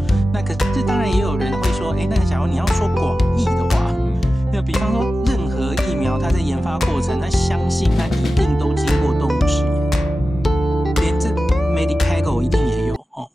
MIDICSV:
0, 0, Header, 1, 5, 480
1, 0, Start_track
1, 0, Tempo, 518135
1, 84, Time_signature, 4, 2, 24, 8
1, 12007, End_track
2, 0, Start_track
2, 0, Title_t, "Clean electric guitar"
2, 0, Program_c, 0, 27
2, 569, Note_on_c, 0, 71, 87
2, 789, Note_off_c, 0, 71, 0
2, 819, Note_on_c, 0, 69, 84
2, 1305, Note_off_c, 0, 69, 0
2, 1309, Note_on_c, 0, 67, 81
2, 1413, Note_on_c, 0, 71, 75
2, 1419, Note_off_c, 0, 67, 0
2, 1743, Note_off_c, 0, 71, 0
2, 2507, Note_on_c, 0, 69, 88
2, 2741, Note_off_c, 0, 69, 0
2, 2748, Note_on_c, 0, 71, 96
2, 3208, Note_off_c, 0, 71, 0
2, 3212, Note_on_c, 0, 69, 81
2, 3430, Note_off_c, 0, 69, 0
2, 3444, Note_on_c, 0, 65, 71
2, 3777, Note_off_c, 0, 65, 0
2, 4412, Note_on_c, 0, 72, 94
2, 4645, Note_off_c, 0, 72, 0
2, 4649, Note_on_c, 0, 71, 70
2, 4712, Note_off_c, 0, 71, 0
2, 5362, Note_on_c, 0, 74, 94
2, 5604, Note_off_c, 0, 74, 0
2, 5607, Note_on_c, 0, 72, 70
2, 5827, Note_off_c, 0, 72, 0
2, 6327, Note_on_c, 0, 71, 101
2, 6546, Note_off_c, 0, 71, 0
2, 6566, Note_on_c, 0, 69, 82
2, 6630, Note_off_c, 0, 69, 0
2, 6799, Note_on_c, 0, 67, 72
2, 7482, Note_off_c, 0, 67, 0
2, 7774, Note_on_c, 0, 69, 75
2, 8102, Note_off_c, 0, 69, 0
2, 8125, Note_on_c, 0, 67, 71
2, 8234, Note_off_c, 0, 67, 0
2, 8254, Note_on_c, 0, 69, 81
2, 8616, Note_on_c, 0, 71, 86
2, 8617, Note_off_c, 0, 69, 0
2, 8723, Note_off_c, 0, 71, 0
2, 8726, Note_on_c, 0, 74, 93
2, 9406, Note_off_c, 0, 74, 0
2, 9686, Note_on_c, 0, 69, 77
2, 10053, Note_off_c, 0, 69, 0
2, 10056, Note_on_c, 0, 67, 65
2, 10103, Note_off_c, 0, 67, 0
2, 10170, Note_on_c, 0, 69, 87
2, 10536, Note_off_c, 0, 69, 0
2, 10536, Note_on_c, 0, 71, 73
2, 10652, Note_off_c, 0, 71, 0
2, 10668, Note_on_c, 0, 74, 98
2, 11339, Note_off_c, 0, 74, 0
2, 11616, Note_on_c, 0, 69, 91
2, 11946, Note_off_c, 0, 69, 0
2, 12007, End_track
3, 0, Start_track
3, 0, Title_t, "Nylon-string guitar"
3, 0, Program_c, 1, 24
3, 0, Note_on_c, 1, 50, 62
3, 0, Note_on_c, 1, 53, 60
3, 0, Note_on_c, 1, 60, 49
3, 0, Note_on_c, 1, 62, 51
3, 0, Note_on_c, 1, 69, 65
3, 94, Note_on_c, 1, 43, 74
3, 134, Note_off_c, 1, 53, 0
3, 135, Note_off_c, 1, 69, 0
3, 138, Note_off_c, 1, 60, 0
3, 332, Note_on_c, 1, 59, 52
3, 570, Note_on_c, 1, 55, 63
3, 801, Note_on_c, 1, 67, 62
3, 1035, Note_off_c, 1, 43, 0
3, 1046, Note_on_c, 1, 43, 60
3, 1282, Note_off_c, 1, 59, 0
3, 1293, Note_on_c, 1, 59, 49
3, 1526, Note_off_c, 1, 55, 0
3, 1530, Note_on_c, 1, 55, 61
3, 1769, Note_off_c, 1, 62, 0
3, 1772, Note_on_c, 1, 62, 52
3, 2006, Note_off_c, 1, 50, 0
3, 2010, Note_on_c, 1, 53, 71
3, 2052, Note_off_c, 1, 43, 0
3, 2055, Note_off_c, 1, 59, 0
3, 2055, Note_off_c, 1, 62, 0
3, 2252, Note_on_c, 1, 60, 47
3, 2498, Note_off_c, 1, 55, 0
3, 2502, Note_on_c, 1, 57, 61
3, 2530, Note_off_c, 1, 67, 0
3, 2722, Note_on_c, 1, 67, 70
3, 2941, Note_off_c, 1, 53, 0
3, 2952, Note_on_c, 1, 53, 68
3, 3195, Note_off_c, 1, 60, 0
3, 3198, Note_on_c, 1, 60, 50
3, 3427, Note_off_c, 1, 57, 0
3, 3438, Note_on_c, 1, 57, 57
3, 3676, Note_on_c, 1, 65, 56
3, 3916, Note_on_c, 1, 48, 75
3, 3964, Note_off_c, 1, 53, 0
3, 3966, Note_off_c, 1, 65, 0
3, 3967, Note_off_c, 1, 57, 0
3, 4137, Note_off_c, 1, 60, 0
3, 4141, Note_on_c, 1, 60, 49
3, 4384, Note_on_c, 1, 55, 69
3, 4629, Note_off_c, 1, 67, 0
3, 4633, Note_on_c, 1, 67, 63
3, 4871, Note_off_c, 1, 48, 0
3, 4882, Note_on_c, 1, 48, 73
3, 5119, Note_off_c, 1, 60, 0
3, 5122, Note_on_c, 1, 60, 55
3, 5351, Note_off_c, 1, 55, 0
3, 5354, Note_on_c, 1, 55, 68
3, 5597, Note_on_c, 1, 62, 48
3, 5832, Note_on_c, 1, 53, 76
3, 5886, Note_off_c, 1, 62, 0
3, 5888, Note_off_c, 1, 48, 0
3, 6082, Note_off_c, 1, 60, 0
3, 6086, Note_on_c, 1, 60, 53
3, 6316, Note_off_c, 1, 55, 0
3, 6319, Note_on_c, 1, 57, 69
3, 6347, Note_off_c, 1, 67, 0
3, 6561, Note_on_c, 1, 67, 64
3, 6789, Note_off_c, 1, 53, 0
3, 6793, Note_on_c, 1, 53, 76
3, 7031, Note_off_c, 1, 60, 0
3, 7043, Note_on_c, 1, 60, 54
3, 7275, Note_off_c, 1, 57, 0
3, 7278, Note_on_c, 1, 57, 55
3, 7518, Note_on_c, 1, 65, 56
3, 7743, Note_off_c, 1, 53, 0
3, 7747, Note_on_c, 1, 50, 79
3, 7754, Note_off_c, 1, 67, 0
3, 7758, Note_on_c, 1, 69, 63
3, 7809, Note_off_c, 1, 60, 0
3, 7989, Note_off_c, 1, 65, 0
3, 7992, Note_on_c, 1, 64, 50
3, 8222, Note_off_c, 1, 57, 0
3, 8226, Note_on_c, 1, 53, 64
3, 8479, Note_on_c, 1, 62, 63
3, 8699, Note_off_c, 1, 50, 0
3, 8710, Note_on_c, 1, 50, 77
3, 8963, Note_off_c, 1, 64, 0
3, 8966, Note_on_c, 1, 64, 55
3, 9193, Note_off_c, 1, 53, 0
3, 9208, Note_on_c, 1, 53, 56
3, 9676, Note_off_c, 1, 50, 0
3, 9689, Note_on_c, 1, 50, 78
3, 9692, Note_off_c, 1, 69, 0
3, 9696, Note_on_c, 1, 69, 65
3, 9919, Note_off_c, 1, 64, 0
3, 9923, Note_on_c, 1, 64, 55
3, 10153, Note_off_c, 1, 53, 0
3, 10164, Note_on_c, 1, 53, 61
3, 10390, Note_off_c, 1, 62, 0
3, 10401, Note_on_c, 1, 62, 67
3, 10633, Note_off_c, 1, 50, 0
3, 10644, Note_on_c, 1, 50, 67
3, 10872, Note_off_c, 1, 64, 0
3, 10876, Note_on_c, 1, 64, 64
3, 11106, Note_off_c, 1, 53, 0
3, 11117, Note_on_c, 1, 53, 64
3, 11608, Note_on_c, 1, 45, 88
3, 11611, Note_off_c, 1, 69, 0
3, 11615, Note_on_c, 1, 69, 69
3, 11649, Note_off_c, 1, 53, 0
3, 11651, Note_off_c, 1, 62, 0
3, 11653, Note_off_c, 1, 50, 0
3, 11839, Note_off_c, 1, 64, 0
3, 11842, Note_on_c, 1, 64, 54
3, 12007, Note_off_c, 1, 45, 0
3, 12007, Note_off_c, 1, 64, 0
3, 12007, Note_off_c, 1, 69, 0
3, 12007, End_track
4, 0, Start_track
4, 0, Title_t, "Fingered electric bass"
4, 0, Program_c, 2, 33
4, 86, Note_on_c, 2, 31, 71
4, 527, Note_off_c, 2, 31, 0
4, 568, Note_on_c, 2, 31, 82
4, 1008, Note_off_c, 2, 31, 0
4, 1042, Note_on_c, 2, 31, 88
4, 1726, Note_off_c, 2, 31, 0
4, 1765, Note_on_c, 2, 31, 66
4, 1985, Note_off_c, 2, 31, 0
4, 2002, Note_on_c, 2, 29, 83
4, 2445, Note_off_c, 2, 29, 0
4, 2484, Note_on_c, 2, 29, 85
4, 2925, Note_off_c, 2, 29, 0
4, 2962, Note_on_c, 2, 29, 91
4, 3405, Note_off_c, 2, 29, 0
4, 3443, Note_on_c, 2, 33, 90
4, 3663, Note_off_c, 2, 33, 0
4, 3688, Note_on_c, 2, 35, 76
4, 3905, Note_off_c, 2, 35, 0
4, 3917, Note_on_c, 2, 36, 87
4, 4361, Note_off_c, 2, 36, 0
4, 4398, Note_on_c, 2, 36, 86
4, 4842, Note_off_c, 2, 36, 0
4, 4879, Note_on_c, 2, 36, 92
4, 5563, Note_off_c, 2, 36, 0
4, 5592, Note_on_c, 2, 31, 81
4, 5834, Note_off_c, 2, 31, 0
4, 5834, Note_on_c, 2, 29, 90
4, 6279, Note_off_c, 2, 29, 0
4, 6314, Note_on_c, 2, 29, 80
4, 6759, Note_off_c, 2, 29, 0
4, 6797, Note_on_c, 2, 29, 90
4, 7241, Note_off_c, 2, 29, 0
4, 7277, Note_on_c, 2, 33, 83
4, 7499, Note_off_c, 2, 33, 0
4, 7504, Note_on_c, 2, 36, 84
4, 7732, Note_off_c, 2, 36, 0
4, 7754, Note_on_c, 2, 38, 86
4, 8200, Note_off_c, 2, 38, 0
4, 8230, Note_on_c, 2, 38, 83
4, 8678, Note_off_c, 2, 38, 0
4, 8718, Note_on_c, 2, 38, 87
4, 9403, Note_off_c, 2, 38, 0
4, 9436, Note_on_c, 2, 36, 82
4, 9659, Note_off_c, 2, 36, 0
4, 9680, Note_on_c, 2, 38, 73
4, 10124, Note_off_c, 2, 38, 0
4, 10167, Note_on_c, 2, 38, 85
4, 10608, Note_off_c, 2, 38, 0
4, 10647, Note_on_c, 2, 38, 90
4, 11088, Note_off_c, 2, 38, 0
4, 11130, Note_on_c, 2, 41, 74
4, 11348, Note_off_c, 2, 41, 0
4, 11372, Note_on_c, 2, 31, 84
4, 11589, Note_off_c, 2, 31, 0
4, 11604, Note_on_c, 2, 33, 93
4, 12007, Note_off_c, 2, 33, 0
4, 12007, End_track
5, 0, Start_track
5, 0, Title_t, "Drums"
5, 83, Note_on_c, 9, 36, 114
5, 176, Note_off_c, 9, 36, 0
5, 559, Note_on_c, 9, 39, 100
5, 562, Note_on_c, 9, 36, 92
5, 651, Note_off_c, 9, 39, 0
5, 655, Note_off_c, 9, 36, 0
5, 1043, Note_on_c, 9, 36, 92
5, 1136, Note_off_c, 9, 36, 0
5, 1521, Note_on_c, 9, 39, 102
5, 1524, Note_on_c, 9, 36, 99
5, 1614, Note_off_c, 9, 39, 0
5, 1616, Note_off_c, 9, 36, 0
5, 2001, Note_on_c, 9, 36, 106
5, 2094, Note_off_c, 9, 36, 0
5, 2481, Note_on_c, 9, 36, 97
5, 2481, Note_on_c, 9, 39, 103
5, 2574, Note_off_c, 9, 36, 0
5, 2574, Note_off_c, 9, 39, 0
5, 2961, Note_on_c, 9, 36, 106
5, 3054, Note_off_c, 9, 36, 0
5, 3438, Note_on_c, 9, 39, 103
5, 3440, Note_on_c, 9, 36, 97
5, 3531, Note_off_c, 9, 39, 0
5, 3533, Note_off_c, 9, 36, 0
5, 3917, Note_on_c, 9, 36, 100
5, 4010, Note_off_c, 9, 36, 0
5, 4396, Note_on_c, 9, 39, 91
5, 4398, Note_on_c, 9, 36, 104
5, 4489, Note_off_c, 9, 39, 0
5, 4491, Note_off_c, 9, 36, 0
5, 4878, Note_on_c, 9, 36, 100
5, 4971, Note_off_c, 9, 36, 0
5, 5354, Note_on_c, 9, 39, 104
5, 5358, Note_on_c, 9, 36, 97
5, 5447, Note_off_c, 9, 39, 0
5, 5451, Note_off_c, 9, 36, 0
5, 5836, Note_on_c, 9, 36, 105
5, 5929, Note_off_c, 9, 36, 0
5, 6313, Note_on_c, 9, 39, 103
5, 6315, Note_on_c, 9, 36, 96
5, 6406, Note_off_c, 9, 39, 0
5, 6408, Note_off_c, 9, 36, 0
5, 6795, Note_on_c, 9, 36, 113
5, 6888, Note_off_c, 9, 36, 0
5, 7276, Note_on_c, 9, 36, 100
5, 7368, Note_off_c, 9, 36, 0
5, 7392, Note_on_c, 9, 38, 68
5, 7484, Note_off_c, 9, 38, 0
5, 7515, Note_on_c, 9, 38, 76
5, 7608, Note_off_c, 9, 38, 0
5, 7634, Note_on_c, 9, 38, 75
5, 7726, Note_off_c, 9, 38, 0
5, 7753, Note_on_c, 9, 36, 112
5, 7845, Note_off_c, 9, 36, 0
5, 8228, Note_on_c, 9, 39, 107
5, 8233, Note_on_c, 9, 36, 101
5, 8320, Note_off_c, 9, 39, 0
5, 8326, Note_off_c, 9, 36, 0
5, 8716, Note_on_c, 9, 36, 98
5, 8809, Note_off_c, 9, 36, 0
5, 9196, Note_on_c, 9, 39, 94
5, 9199, Note_on_c, 9, 36, 106
5, 9289, Note_off_c, 9, 39, 0
5, 9292, Note_off_c, 9, 36, 0
5, 9680, Note_on_c, 9, 36, 107
5, 9773, Note_off_c, 9, 36, 0
5, 10161, Note_on_c, 9, 39, 106
5, 10162, Note_on_c, 9, 36, 98
5, 10254, Note_off_c, 9, 36, 0
5, 10254, Note_off_c, 9, 39, 0
5, 10643, Note_on_c, 9, 36, 101
5, 10736, Note_off_c, 9, 36, 0
5, 11122, Note_on_c, 9, 39, 102
5, 11125, Note_on_c, 9, 36, 99
5, 11215, Note_off_c, 9, 39, 0
5, 11217, Note_off_c, 9, 36, 0
5, 11603, Note_on_c, 9, 36, 100
5, 11695, Note_off_c, 9, 36, 0
5, 12007, End_track
0, 0, End_of_file